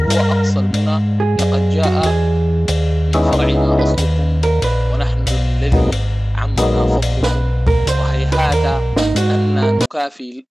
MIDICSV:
0, 0, Header, 1, 5, 480
1, 0, Start_track
1, 0, Key_signature, 5, "minor"
1, 0, Tempo, 647948
1, 543, Time_signature, 4, 2, 24, 8
1, 7302, End_track
2, 0, Start_track
2, 0, Title_t, "Hollow-body jazz guitar"
2, 0, Program_c, 0, 26
2, 889, Note_on_c, 0, 68, 78
2, 1332, Note_off_c, 0, 68, 0
2, 1371, Note_on_c, 0, 66, 78
2, 1508, Note_off_c, 0, 66, 0
2, 1529, Note_on_c, 0, 68, 78
2, 2298, Note_off_c, 0, 68, 0
2, 2808, Note_on_c, 0, 71, 98
2, 3252, Note_off_c, 0, 71, 0
2, 3285, Note_on_c, 0, 70, 81
2, 3424, Note_off_c, 0, 70, 0
2, 3440, Note_on_c, 0, 71, 79
2, 4213, Note_off_c, 0, 71, 0
2, 5364, Note_on_c, 0, 71, 82
2, 5675, Note_off_c, 0, 71, 0
2, 5686, Note_on_c, 0, 70, 89
2, 5824, Note_off_c, 0, 70, 0
2, 5842, Note_on_c, 0, 72, 94
2, 6153, Note_off_c, 0, 72, 0
2, 6168, Note_on_c, 0, 71, 96
2, 6305, Note_off_c, 0, 71, 0
2, 6323, Note_on_c, 0, 70, 81
2, 6634, Note_off_c, 0, 70, 0
2, 6645, Note_on_c, 0, 63, 46
2, 6783, Note_off_c, 0, 63, 0
2, 6798, Note_on_c, 0, 66, 75
2, 7111, Note_off_c, 0, 66, 0
2, 7130, Note_on_c, 0, 70, 89
2, 7265, Note_off_c, 0, 70, 0
2, 7273, Note_on_c, 0, 71, 88
2, 7302, Note_off_c, 0, 71, 0
2, 7302, End_track
3, 0, Start_track
3, 0, Title_t, "Tonewheel organ"
3, 0, Program_c, 1, 16
3, 0, Note_on_c, 1, 70, 92
3, 370, Note_off_c, 1, 70, 0
3, 2327, Note_on_c, 1, 56, 61
3, 2327, Note_on_c, 1, 64, 67
3, 2329, Note_on_c, 1, 59, 57
3, 2332, Note_on_c, 1, 61, 61
3, 2334, Note_on_c, 1, 63, 75
3, 2920, Note_off_c, 1, 56, 0
3, 2920, Note_off_c, 1, 64, 0
3, 2921, Note_off_c, 1, 59, 0
3, 2922, Note_off_c, 1, 61, 0
3, 2923, Note_off_c, 1, 63, 0
3, 4245, Note_on_c, 1, 58, 71
3, 4246, Note_on_c, 1, 54, 71
3, 4248, Note_on_c, 1, 56, 68
3, 4248, Note_on_c, 1, 63, 81
3, 4250, Note_on_c, 1, 59, 71
3, 4373, Note_off_c, 1, 58, 0
3, 4374, Note_off_c, 1, 54, 0
3, 4375, Note_off_c, 1, 56, 0
3, 4375, Note_off_c, 1, 63, 0
3, 4376, Note_off_c, 1, 59, 0
3, 4871, Note_on_c, 1, 54, 67
3, 4873, Note_on_c, 1, 56, 60
3, 4873, Note_on_c, 1, 58, 62
3, 4878, Note_on_c, 1, 63, 76
3, 4879, Note_on_c, 1, 59, 58
3, 5164, Note_off_c, 1, 54, 0
3, 5165, Note_off_c, 1, 56, 0
3, 5166, Note_off_c, 1, 58, 0
3, 5168, Note_off_c, 1, 63, 0
3, 5169, Note_off_c, 1, 59, 0
3, 7302, End_track
4, 0, Start_track
4, 0, Title_t, "Tonewheel organ"
4, 0, Program_c, 2, 16
4, 57, Note_on_c, 2, 43, 95
4, 526, Note_off_c, 2, 43, 0
4, 541, Note_on_c, 2, 44, 80
4, 1007, Note_off_c, 2, 44, 0
4, 1023, Note_on_c, 2, 42, 93
4, 1489, Note_off_c, 2, 42, 0
4, 1502, Note_on_c, 2, 40, 85
4, 1968, Note_off_c, 2, 40, 0
4, 1985, Note_on_c, 2, 39, 89
4, 2450, Note_off_c, 2, 39, 0
4, 2463, Note_on_c, 2, 37, 93
4, 2929, Note_off_c, 2, 37, 0
4, 2944, Note_on_c, 2, 39, 96
4, 3409, Note_off_c, 2, 39, 0
4, 3423, Note_on_c, 2, 34, 98
4, 3889, Note_off_c, 2, 34, 0
4, 3899, Note_on_c, 2, 35, 94
4, 4366, Note_off_c, 2, 35, 0
4, 4380, Note_on_c, 2, 32, 93
4, 4847, Note_off_c, 2, 32, 0
4, 4861, Note_on_c, 2, 34, 98
4, 5327, Note_off_c, 2, 34, 0
4, 5339, Note_on_c, 2, 35, 90
4, 5806, Note_off_c, 2, 35, 0
4, 5821, Note_on_c, 2, 37, 93
4, 6287, Note_off_c, 2, 37, 0
4, 6296, Note_on_c, 2, 39, 90
4, 6454, Note_off_c, 2, 39, 0
4, 6454, Note_on_c, 2, 35, 55
4, 6614, Note_on_c, 2, 32, 65
4, 6618, Note_off_c, 2, 35, 0
4, 6766, Note_off_c, 2, 32, 0
4, 6776, Note_on_c, 2, 44, 91
4, 7244, Note_off_c, 2, 44, 0
4, 7253, Note_on_c, 2, 46, 86
4, 7302, Note_off_c, 2, 46, 0
4, 7302, End_track
5, 0, Start_track
5, 0, Title_t, "Drums"
5, 74, Note_on_c, 9, 44, 68
5, 74, Note_on_c, 9, 51, 79
5, 148, Note_off_c, 9, 44, 0
5, 148, Note_off_c, 9, 51, 0
5, 546, Note_on_c, 9, 51, 57
5, 620, Note_off_c, 9, 51, 0
5, 1027, Note_on_c, 9, 44, 52
5, 1027, Note_on_c, 9, 51, 66
5, 1101, Note_off_c, 9, 44, 0
5, 1101, Note_off_c, 9, 51, 0
5, 1357, Note_on_c, 9, 51, 49
5, 1431, Note_off_c, 9, 51, 0
5, 1505, Note_on_c, 9, 51, 59
5, 1579, Note_off_c, 9, 51, 0
5, 1984, Note_on_c, 9, 44, 62
5, 1984, Note_on_c, 9, 51, 71
5, 2058, Note_off_c, 9, 44, 0
5, 2058, Note_off_c, 9, 51, 0
5, 2318, Note_on_c, 9, 51, 48
5, 2392, Note_off_c, 9, 51, 0
5, 2462, Note_on_c, 9, 51, 60
5, 2536, Note_off_c, 9, 51, 0
5, 2945, Note_on_c, 9, 44, 59
5, 2945, Note_on_c, 9, 51, 66
5, 3019, Note_off_c, 9, 44, 0
5, 3019, Note_off_c, 9, 51, 0
5, 3280, Note_on_c, 9, 51, 49
5, 3354, Note_off_c, 9, 51, 0
5, 3423, Note_on_c, 9, 51, 63
5, 3497, Note_off_c, 9, 51, 0
5, 3901, Note_on_c, 9, 44, 70
5, 3901, Note_on_c, 9, 51, 76
5, 3975, Note_off_c, 9, 44, 0
5, 3975, Note_off_c, 9, 51, 0
5, 4237, Note_on_c, 9, 51, 50
5, 4238, Note_on_c, 9, 36, 52
5, 4311, Note_off_c, 9, 51, 0
5, 4312, Note_off_c, 9, 36, 0
5, 4387, Note_on_c, 9, 51, 58
5, 4461, Note_off_c, 9, 51, 0
5, 4869, Note_on_c, 9, 44, 55
5, 4869, Note_on_c, 9, 51, 73
5, 4943, Note_off_c, 9, 44, 0
5, 4943, Note_off_c, 9, 51, 0
5, 5201, Note_on_c, 9, 51, 75
5, 5275, Note_off_c, 9, 51, 0
5, 5354, Note_on_c, 9, 38, 40
5, 5428, Note_off_c, 9, 38, 0
5, 5679, Note_on_c, 9, 36, 56
5, 5681, Note_on_c, 9, 51, 52
5, 5753, Note_off_c, 9, 36, 0
5, 5755, Note_off_c, 9, 51, 0
5, 5830, Note_on_c, 9, 44, 68
5, 5830, Note_on_c, 9, 51, 70
5, 5904, Note_off_c, 9, 44, 0
5, 5904, Note_off_c, 9, 51, 0
5, 6162, Note_on_c, 9, 51, 45
5, 6236, Note_off_c, 9, 51, 0
5, 6311, Note_on_c, 9, 51, 57
5, 6385, Note_off_c, 9, 51, 0
5, 6641, Note_on_c, 9, 38, 58
5, 6715, Note_off_c, 9, 38, 0
5, 6785, Note_on_c, 9, 44, 53
5, 6785, Note_on_c, 9, 51, 77
5, 6859, Note_off_c, 9, 44, 0
5, 6859, Note_off_c, 9, 51, 0
5, 7262, Note_on_c, 9, 51, 70
5, 7265, Note_on_c, 9, 38, 41
5, 7302, Note_off_c, 9, 38, 0
5, 7302, Note_off_c, 9, 51, 0
5, 7302, End_track
0, 0, End_of_file